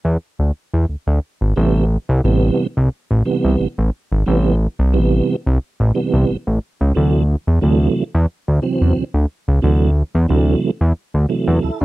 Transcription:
0.05 0.17 E2 loud
0.39 0.52 D2 medium
0.74 0.86 E2 medium
0.89 0.96 D2 soft
1.07 1.19 D2 medium
1.41 1.53 G#1 medium
1.56 1.97 A1 loud
1.56 1.85 C3 medium
1.56 1.85 E3 medium
1.56 1.85 G3 medium
1.56 1.85 B3 medium
2.09 2.21 C2 loud
2.24 2.51 A1 loud
2.24 2.67 C3 medium
2.24 2.67 E3 medium
2.24 2.67 G3 medium
2.24 2.67 B3 loud
2.77 2.89 C2 loud
3.11 3.23 A1 medium
3.25 3.68 C3 medium
3.25 3.68 E3 medium
3.25 3.68 G3 medium
3.25 3.68 B3 loud
3.44 3.56 C2 medium
3.78 3.90 A1 medium
4.12 4.24 G#1 medium
4.26 4.67 A1 loud
4.26 4.55 C3 medium
4.26 4.55 E3 medium
4.26 4.55 G3 medium
4.26 4.55 B3 medium
4.79 4.97 C2 loud
4.93 5.21 A1 loud
4.93 5.36 C3 medium
4.93 5.36 E3 medium
4.93 5.36 G3 medium
4.93 5.36 B3 loud
5.46 5.58 C2 loud
5.80 5.92 A1 loud
5.94 6.37 C3 medium
5.94 6.37 E3 medium
5.94 6.37 G3 medium
5.94 6.37 B3 medium
6.13 6.25 C2 medium
6.30 6.37 A1 soft
6.47 6.59 A1 medium
6.81 6.93 C#2 medium
6.94 7.36 D2 loud
6.94 7.23 C3 medium
6.94 7.23 E3 medium
6.94 7.23 F#3 medium
6.94 7.23 A3 medium
7.47 7.59 E2 medium
7.61 7.89 D2 medium
7.61 8.04 C3 medium
7.61 8.04 E3 medium
7.61 8.04 F#3 medium
7.61 8.04 A3 loud
8.15 8.26 E2 loud
8.48 8.60 D2 medium
8.62 9.04 C3 medium
8.62 9.04 E3 medium
8.62 9.04 F#3 medium
8.62 9.04 C4 medium
8.81 8.93 E2 medium
8.97 9.04 D2 soft
9.14 9.26 D2 medium
9.48 9.60 C#2 medium
9.62 10.03 D2 loud
9.62 9.90 C3 medium
9.62 9.90 E3 medium
9.62 9.90 F#3 medium
9.62 9.91 A3 medium
10.15 10.27 E2 loud
10.28 10.56 D2 medium
10.28 10.70 C3 medium
10.28 10.71 E3 medium
10.28 10.71 F#3 medium
10.28 10.71 A3 loud
10.81 10.93 E2 loud
11.14 11.26 D2 medium
11.29 11.71 C3 medium
11.29 11.71 E3 medium
11.29 11.71 F#3 medium
11.29 11.63 A3 medium
11.48 11.60 E2 loud
11.63 11.71 D2 soft
11.63 11.80 E4 medium
11.63 11.79 A4 medium
11.80 11.85 D2 medium
11.80 11.85 C4 medium
11.80 11.85 F#4 medium

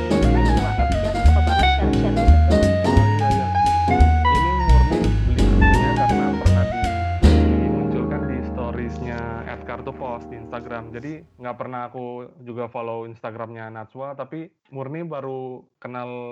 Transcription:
0.00 0.20 D#2 medium
0.00 0.11 A#4 medium
0.10 0.54 D#3 medium
0.10 0.54 G#3 medium
0.10 0.54 C#4 medium
0.10 0.55 F#4 medium
0.10 0.26 C#5 medium
0.10 snare medium
0.21 0.54 A#1 loud
0.21 0.38 F5 medium
0.21 hi-hat pedal medium
0.21 ride medium
0.37 0.50 A#5 medium
0.44 snare soft
0.49 0.61 G#5 medium
0.55 0.76 G#1 medium
0.55 snare soft
0.55 ride medium
0.59 0.78 F#5 medium
0.78 0.96 F5 medium
0.78 muted upright bass stroke soft
0.78 kick soft
0.90 1.23 F#1 medium
0.90 ride medium
0.94 1.14 D#5 medium
1.03 snare soft
1.14 1.31 F5 medium
1.14 snare soft
1.24 1.58 D#2 medium
1.24 hi-hat pedal medium
1.24 ride medium
1.29 1.51 F#5 medium
1.47 1.60 G5 loud
1.47 snare soft
1.47 ride soft
1.59 1.92 C#2 medium
1.59 hi-hat pedal medium
1.59 ride medium
1.63 1.75 F#5 medium
1.82 2.26 D#3 medium
1.82 2.26 G#3 medium
1.82 2.26 C#4 medium
1.82 2.27 F#4 medium
1.93 2.26 A#1 medium
1.93 ride medium
2.15 2.48 F5 medium
2.15 snare soft
2.27 2.61 D#2 medium
2.27 ride soft
2.50 2.62 D#3 medium
2.50 2.62 G#3 medium
2.50 2.62 C#4 medium
2.50 2.62 F#4 medium
2.50 2.88 D#5 loud
2.50 snare medium
2.61 2.95 F#2 medium
2.61 hi-hat pedal medium
2.61 ride medium
2.84 2.96 C#3 medium
2.84 2.96 F#3 medium
2.84 2.96 B3 medium
2.84 2.96 F4 medium
2.84 3.20 A#5 loud
2.84 snare medium
2.84 ride soft
2.96 3.29 G#2 medium
2.96 ride medium
3.19 3.52 G#5 medium
3.19 ride soft
3.30 3.64 F#2 medium
3.30 hi-hat pedal medium
3.30 ride medium
3.55 3.86 G#5 loud
3.64 3.99 F2 medium
3.64 hi-hat pedal medium
3.64 ride medium
3.87 3.99 C#3 medium
3.87 3.99 F#3 medium
3.87 3.99 B3 medium
3.87 3.99 F4 medium
3.87 4.21 F#5 medium
3.87 ride soft
3.99 4.33 D#2 medium
3.99 ride medium
4.24 4.61 B5 loud
4.34 4.67 C#2 medium
4.34 hi-hat pedal medium
4.34 ride medium
4.59 4.92 A#5 medium
4.68 4.81 B1 medium
4.68 ride medium
4.79 4.90 G#1 soft
4.90 5.01 F#1 medium
4.90 5.02 F3 medium
4.90 5.02 A#3 medium
4.90 5.02 D#4 medium
4.90 5.02 G#4 medium
4.90 snare soft
5.02 5.36 G#1 medium
5.02 ride medium
5.25 kick soft
5.37 5.71 F#1 medium
5.37 5.72 D#3 medium
5.37 5.72 G#3 medium
5.37 5.72 C#4 medium
5.37 5.73 F#4 medium
5.37 snare soft
5.37 hi-hat pedal soft
5.37 ride medium
5.60 5.76 A5 loud
5.60 kick medium
5.72 6.07 A#1 medium
5.72 5.94 D#3 medium
5.72 5.94 G#3 medium
5.72 5.94 C#4 medium
5.72 5.94 F#4 medium
5.72 5.96 A#5 loud
5.72 hi-hat pedal medium
5.72 ride medium
5.96 6.13 G#5 loud
5.96 ride soft
6.08 6.44 D#2 medium
6.08 6.30 D#3 medium
6.08 6.30 G#3 medium
6.08 6.31 C#4 medium
6.08 6.31 F#4 medium
6.08 6.32 F#5 medium
6.08 ride medium
6.33 6.50 A#4 medium
6.45 6.68 F#2 medium
6.45 6.73 D#5 medium
6.45 hi-hat pedal soft
6.45 ride medium
6.69 6.88 F#5 loud
6.69 muted upright bass stroke soft
6.82 7.21 F2 medium
6.82 7.17 F5 medium
6.82 hi-hat pedal medium
6.82 ride medium
7.23 10.95 D#2 medium
7.23 10.91 D#2 medium
7.23 10.96 D#3 medium
7.23 10.97 F#3 medium
7.23 10.97 G#3 medium
7.23 10.98 C#4 medium
7.23 10.98 F4 medium
7.23 snare loud
7.23 china medium
7.65 11.13 G#4 soft
7.73 11.17 C#5 soft
7.81 11.21 F5 soft
7.91 11.26 G#5 soft
8.00 11.30 C#6 soft
8.11 11.36 F6 soft
8.23 11.42 G#6 soft

